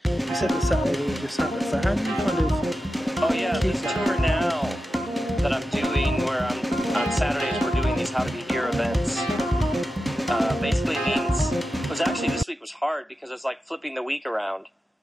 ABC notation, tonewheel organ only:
X:1
M:4/4
L:1/16
Q:"Swing 16ths" 1/4=135
K:Fm
V:1 name="Tonewheel organ"
F, z2 A, F2 E F, z4 F B,3 | F, z2 A, F2 E F, z4 F B,3 | F, z2 A, F2 E F, z4 F B,3 | F, z2 A, F2 E F, z4 F B,3 |
F, z2 A, F2 E F, z4 F B,3 | F, z2 A, F2 E F, z4 F B,3 | F, z2 A, F2 E F, z4 F B,3 |]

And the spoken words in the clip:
you said that Saturdays always your Sabbath. So how do you kind of Oh yeah, this tour now that I'm doing, where I'm on Saturdays, we're doing these How to Be Here events. Uh, basically means it was actually this week was hard because it's like flipping the week around.